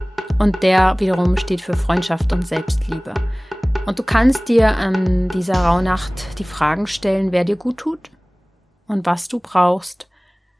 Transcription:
0.18 cross-stick medium
0.30 kick loud
0.54 cross-stick medium
0.78 kick loud
0.78 cross-stick medium
1.14 cross-stick medium
1.25 kick loud
1.37 cross-stick medium
1.73 kick loud
1.73 cross-stick soft
1.97 cross-stick medium
2.21 kick loud
2.33 cross-stick soft
2.56 cross-stick medium
2.68 kick loud
2.92 cross-stick soft
3.16 kick loud
3.16 cross-stick medium
3.52 cross-stick soft
3.63 kick loud
3.75 cross-stick medium
4.11 kick loud
4.11 cross-stick soft
4.35 cross-stick medium
4.59 kick loud
4.71 cross-stick soft
4.94 cross-stick medium
5.06 kick loud
5.30 cross-stick soft
5.54 kick medium
5.54 snare medium
5.54 open hi-hat medium
5.54 impact medium

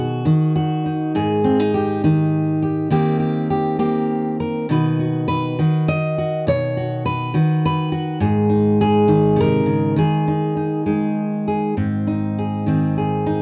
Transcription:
0.00 0.27 B2 medium
0.00 0.24 D#3 medium
0.00 0.25 D#4 soft
0.00 0.54 F#4 medium
0.25 2.02 D#3 medium
0.25 0.85 D#4 soft
0.56 1.15 F#4 medium
0.86 1.44 D#4 soft
1.15 2.87 G#2 medium
1.15 1.74 G#4 medium
1.44 1.60 C4 medium
1.60 2.03 D#4 soft
1.74 2.61 G4 medium
2.04 2.89 D#3 medium
2.04 2.92 D#4 medium
2.62 2.88 G4 medium
2.90 4.68 D#3 medium
2.90 3.78 A#3 medium
2.90 4.70 C4 medium
2.90 3.19 G4 medium
3.20 3.49 G4 medium
3.50 3.78 G4 medium
3.79 4.65 A#3 medium
3.79 4.39 G4 medium
4.40 4.66 A#4 medium
4.69 5.59 B2 medium
4.69 5.58 D#3 soft
4.69 6.51 D#4 soft
4.69 4.99 F#4 soft
4.69 5.27 B4 soft
4.99 5.59 F#4 soft
5.28 5.88 B4 medium
5.59 7.33 D#3 medium
5.59 6.17 F#4 soft
5.88 6.47 D#5 medium
6.18 6.44 F#4 soft
6.47 7.35 B2 medium
6.47 7.05 C#5 medium
6.77 7.33 F#4 soft
7.06 7.64 B4 medium
7.34 9.07 D#3 medium
7.34 7.91 F#4 soft
7.65 8.21 B4 medium
7.92 8.18 F#4 soft
8.20 9.94 G#2 medium
8.20 8.81 G#4 soft
8.49 9.08 D#4 soft
8.81 9.40 G#4 medium
9.08 9.95 D#3 medium
9.08 10.27 D#4 soft
9.36 9.66 C3 medium
9.40 9.98 A#4 loud
9.66 9.97 C#3 medium
9.96 12.65 D#3 medium
9.96 11.46 G#4 medium
10.28 10.55 D#4 soft
10.57 10.86 D#4 soft
10.86 11.77 G#3 medium
10.86 11.73 D#4 soft
11.48 11.74 G#4 soft
11.77 13.42 G#2 soft
11.77 12.67 C4 soft
12.07 13.25 D#4 soft
12.39 12.97 G#4 soft
12.66 13.42 D#3 soft
12.66 13.42 C4 soft
12.98 13.42 G#4 soft
13.26 13.42 D#4 soft

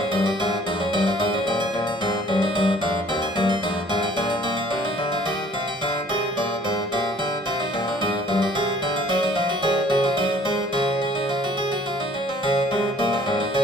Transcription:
0.00 0.11 C#4 medium
0.12 0.29 G2 medium
0.12 0.25 D#4 medium
0.12 0.28 D#5 medium
0.26 0.39 G4 medium
0.40 0.57 G#2 medium
0.40 0.56 F4 medium
0.40 0.56 G#5 medium
0.67 0.83 F2 medium
0.67 0.80 D#4 medium
0.67 0.83 A#5 medium
0.80 0.93 C#4 medium
0.93 1.10 G2 medium
0.93 1.06 D#4 medium
0.93 1.10 G5 medium
1.07 1.20 F4 medium
1.20 1.37 G#2 medium
1.20 1.33 D#4 medium
1.20 1.37 D#5 medium
1.34 1.99 C#4 medium
1.47 1.64 A#2 medium
1.47 1.60 G5 medium
1.60 1.77 G#5 medium
1.74 1.91 A#2 medium
1.87 2.00 A#5 medium
2.01 2.18 G#2 medium
2.01 2.18 C4 medium
2.01 2.53 C6 medium
2.28 2.45 G2 medium
2.28 2.41 C#4 medium
2.42 2.54 D#4 medium
2.55 2.72 G2 medium
2.55 2.72 D#4 loud
2.55 2.72 A#5 medium
2.82 2.98 F2 medium
2.82 2.98 D4 medium
2.82 2.98 F5 medium
3.09 3.25 D#2 medium
3.09 3.26 C4 medium
3.09 3.22 G5 medium
3.22 3.35 G#5 medium
3.36 3.52 G2 medium
3.36 3.53 A#3 medium
3.36 3.49 A#5 medium
3.49 3.62 C6 medium
3.63 3.80 F2 medium
3.63 3.80 D#4 medium
3.63 3.80 A#5 medium
3.90 4.06 G#2 medium
3.90 4.06 F4 medium
3.90 4.03 G#5 medium
4.03 4.16 G5 medium
4.17 4.69 A#2 medium
4.17 4.33 D4 medium
4.17 4.30 G#5 medium
4.30 4.43 A#5 medium
4.43 4.60 A#3 medium
4.43 4.57 G5 medium
4.57 5.24 F5 medium
4.71 4.88 C3 medium
4.71 4.84 D4 medium
4.85 5.02 D#4 medium
4.98 5.16 D3 medium
5.12 5.26 F4 medium
5.26 5.43 D#3 medium
5.26 5.80 G4 medium
5.26 5.43 D#5 medium
5.54 5.71 C3 medium
5.54 5.67 F5 medium
5.68 5.81 G5 medium
5.81 5.99 D3 medium
5.81 5.99 F4 medium
5.81 5.99 F5 medium
6.09 6.27 C3 medium
6.09 6.90 G#4 medium
6.09 6.27 D#5 medium
6.37 6.54 A#2 medium
6.37 6.54 D5 medium
6.65 6.82 G#2 medium
6.65 6.82 C5 medium
6.92 7.09 A#2 medium
6.92 7.45 G4 medium
6.92 7.09 F5 medium
7.19 7.36 D3 medium
7.19 7.36 G5 medium
7.46 7.63 C3 medium
7.46 7.59 F4 medium
7.46 7.99 C5 medium
7.60 7.73 D#4 medium
7.74 7.91 A#2 medium
7.74 7.87 C4 medium
7.88 8.01 D4 medium
8.01 8.18 G#2 medium
8.01 8.18 D#4 medium
8.01 8.54 D#5 medium
8.28 8.45 G2 medium
8.28 8.41 F4 medium
8.42 8.55 G4 medium
8.55 8.72 C3 medium
8.55 9.08 G#4 medium
8.55 8.72 F5 medium
8.82 8.99 D3 medium
8.82 8.95 G5 medium
8.96 9.09 F5 medium
9.09 9.26 F#3 loud
9.09 9.22 F#4 medium
9.09 9.61 D#5 medium
9.23 9.36 D#4 medium
9.36 9.52 F3 medium
9.36 9.49 F4 medium
9.50 9.63 F#4 medium
9.63 9.80 D#3 medium
9.63 9.80 G#4 medium
9.63 10.15 C#5 medium
9.90 10.07 C#3 medium
9.90 10.03 F#4 medium
10.04 10.17 F4 medium
10.17 10.34 F#3 medium
10.17 10.71 D#4 medium
10.17 10.34 D#5 medium
10.45 10.63 G#3 medium
10.45 10.63 C5 medium
10.73 12.11 C#3 medium
10.73 10.91 F4 medium
10.73 12.11 C#5 medium
11.02 11.15 C#4 medium
11.15 11.29 D#4 medium
11.29 11.43 F4 medium
11.44 11.58 F#4 medium
11.57 11.72 G#4 medium
11.72 11.86 F#4 medium
11.86 12.00 F4 medium
12.00 12.14 D#4 medium
12.14 12.28 C#4 medium
12.29 12.43 C4 medium
12.43 12.61 C#3 medium
12.43 12.61 C#4 medium
12.43 12.97 F5 medium
12.71 12.88 C3 medium
12.71 12.89 G#3 medium
12.99 13.16 A#2 medium
12.99 13.12 A#3 medium
12.99 13.53 D#5 medium
13.13 13.26 C4 medium
13.26 13.44 G#2 medium
13.26 13.40 C#4 medium
13.40 13.54 D#4 medium
13.54 13.63 C#3 medium
13.54 13.63 C#4 medium
13.54 13.63 C#5 medium

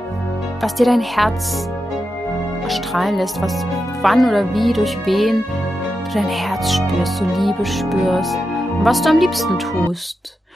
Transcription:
0.00 1.92 A#3 soft
0.00 1.12 C#4 soft
0.00 1.16 F#4 soft
0.05 0.36 F#1 soft
0.05 0.36 F#2 medium
0.05 0.42 C#5 soft
0.42 0.50 A#3 soft
0.42 0.56 A#3 soft
0.42 0.56 C#4 soft
0.42 0.50 F#4 soft
0.42 0.50 C#5 soft
0.42 0.80 D#5 medium
0.79 0.92 A#3 soft
0.79 0.88 A#3 soft
0.79 0.92 C#4 soft
0.79 0.88 F#4 soft
0.79 0.87 C#5 soft
0.79 1.15 C#5 medium
1.16 1.46 F1 soft
1.16 1.46 F2 medium
1.16 3.29 C#4 soft
1.16 1.52 A#4 soft
1.16 1.89 C#5 medium
1.51 1.66 G#3 soft
1.51 1.65 C#4 soft
1.51 1.60 C#4 soft
1.51 1.60 G#4 soft
1.51 2.26 G#4 soft
1.51 1.60 C#5 soft
1.90 3.33 G#3 soft
1.90 2.04 G#3 soft
1.90 2.04 C#4 soft
1.90 1.99 C#4 soft
1.90 1.99 G#4 soft
1.90 1.99 C#5 soft
1.90 2.62 F5 medium
2.26 2.56 F1 soft
2.26 2.56 F2 medium
2.26 2.62 C#5 soft
2.61 2.75 G#3 soft
2.61 2.70 C#4 soft
2.61 2.76 C#4 soft
2.61 2.70 G#4 soft
2.61 2.99 A#4 soft
2.61 2.70 C#5 soft
2.61 2.81 F#5 medium
2.81 2.99 G#5 medium
2.99 3.13 G#3 soft
2.99 3.08 C#4 soft
2.99 3.13 C#4 soft
2.99 3.07 G#4 soft
2.99 3.34 G#4 soft
2.99 3.07 C#5 soft
2.99 3.34 A#5 medium
3.33 3.64 F1 medium
3.33 3.64 F2 medium
3.33 5.18 B3 soft
3.33 5.18 C#4 medium
3.33 3.70 C#5 medium
3.33 4.08 G#5 medium
3.70 3.84 B3 soft
3.70 3.78 C#4 soft
3.70 3.84 C#4 soft
3.70 3.78 B4 soft
3.70 4.43 B4 medium
3.70 3.78 C#5 soft
4.07 4.21 B3 soft
4.07 4.16 C#4 soft
4.07 4.21 C#4 soft
4.07 4.16 B4 soft
4.07 4.15 C#5 soft
4.07 4.42 F5 medium
4.41 4.72 F1 medium
4.41 4.72 F2 medium
4.41 4.47 C#5 medium
4.41 5.81 C#5 medium
4.59 4.65 F5 medium
4.77 4.92 B3 soft
4.77 4.87 C#4 soft
4.77 4.92 C#4 soft
4.77 4.86 B4 soft
4.77 4.85 C#5 soft
4.77 5.13 D#5 medium
5.13 5.27 B3 soft
5.13 5.22 C#4 soft
5.13 5.26 C#4 soft
5.13 5.21 B4 soft
5.13 5.21 C#5 soft
5.13 5.46 C#5 medium
5.47 5.77 F#1 medium
5.47 5.99 F#2 soft
5.47 5.77 F#2 medium
5.47 7.59 A#3 soft
5.47 7.59 C#4 medium
5.47 6.00 C#5 medium
5.83 5.98 A#3 soft
5.83 5.92 C#4 soft
5.83 5.98 C#4 soft
5.83 5.91 A#4 soft
5.83 6.58 A#4 medium
5.83 5.91 C#5 medium
6.22 6.35 A#3 soft
6.22 6.35 C#4 soft
6.22 6.31 C#4 soft
6.22 6.31 A#4 soft
6.22 6.31 C#5 medium
6.22 7.10 F#5 medium
6.57 6.86 F#1 medium
6.57 6.87 F#2 medium
6.57 6.92 D#5 medium
6.92 7.05 A#3 soft
6.92 7.05 C#4 soft
6.92 7.00 C#4 medium
6.92 7.00 A#4 soft
6.92 7.00 C#5 medium
6.92 7.29 C#5 medium
7.28 7.42 A#3 soft
7.28 7.36 C#4 soft
7.28 7.42 C#4 soft
7.28 7.63 A#4 medium
7.28 7.37 A#4 soft
7.28 7.36 C#5 soft
7.45 7.51 F#5 medium
7.62 7.92 F1 medium
7.62 7.92 F2 medium
7.62 9.69 A#3 medium
7.62 8.64 A#3 medium
7.62 9.69 D4 medium
7.62 8.64 D4 medium
7.62 7.97 G#4 medium
7.62 8.66 G#5 medium
7.96 8.05 D4 medium
7.96 9.02 F4 medium
7.96 8.05 A#4 soft
7.96 8.05 A#4 medium
8.33 8.42 D4 medium
8.33 8.41 A#4 soft
8.33 8.42 A#4 soft
8.68 8.97 F1 medium
8.68 8.97 F2 medium
8.68 9.37 A#3 medium
8.68 9.37 D4 medium
8.68 9.39 A#5 medium
9.02 9.11 D4 medium
9.02 9.11 A#4 medium
9.02 9.11 A#4 soft
9.02 9.39 D5 medium
9.39 9.72 A#3 medium
9.39 9.47 D4 medium
9.39 9.74 D4 medium
9.39 9.47 A#4 soft
9.39 9.73 A#4 medium
9.39 9.56 D6 medium
9.56 9.73 B5 medium
9.72 9.87 F#1 medium
9.72 9.87 F#2 medium
9.72 9.87 A#3 medium
9.72 9.87 D#4 medium
9.72 9.87 D#5 medium
9.72 9.87 A#5 medium

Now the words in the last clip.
was dir dein Herz erstrahlen lässt, was, wann oder wie, durch wen du dein Herz spürst, so Liebe spürst und was du am liebsten tust.